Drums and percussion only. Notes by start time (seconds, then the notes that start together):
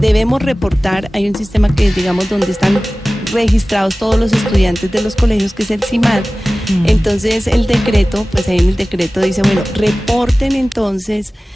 0.08 kick
0.20 high bongo
0.29 low conga
0.41 high conga
0.62 high bongo
0.71 kick, low conga
0.83 high conga
0.93 high bongo
1.35 high bongo
1.57 kick
1.69 high bongo, high conga, low conga
1.78 kick, closed hi-hat, crash
1.99 closed hi-hat
2.20 closed hi-hat
2.42 closed hi-hat, low woodblock
2.63 snare, closed hi-hat
2.75 low woodblock
2.84 closed hi-hat
3.06 snare, closed hi-hat
3.27 closed hi-hat
3.48 kick, closed hi-hat
3.69 closed hi-hat
3.91 closed hi-hat
4.12 kick, closed hi-hat, low woodblock
4.33 snare, closed hi-hat
4.46 low woodblock
4.54 kick, closed hi-hat, low woodblock
4.76 closed hi-hat
4.97 closed hi-hat, low woodblock
5.18 kick, closed hi-hat
5.40 closed hi-hat
5.61 closed hi-hat
5.82 closed hi-hat, low woodblock
6.03 snare, closed hi-hat
6.16 low woodblock
6.25 closed hi-hat
6.46 snare, closed hi-hat
6.67 closed hi-hat
6.88 kick, closed hi-hat
7.10 closed hi-hat
7.31 closed hi-hat
7.52 kick, closed hi-hat, low woodblock
7.73 snare, closed hi-hat
7.86 low woodblock
7.95 kick, closed hi-hat, low woodblock
8.16 closed hi-hat
8.37 closed hi-hat, low woodblock
8.59 kick, closed hi-hat
8.80 closed hi-hat
9.01 closed hi-hat
9.23 closed hi-hat, low woodblock
9.44 snare, closed hi-hat
9.57 low woodblock
9.65 closed hi-hat
9.87 snare, closed hi-hat
10.08 closed hi-hat
10.29 kick, closed hi-hat
10.50 closed hi-hat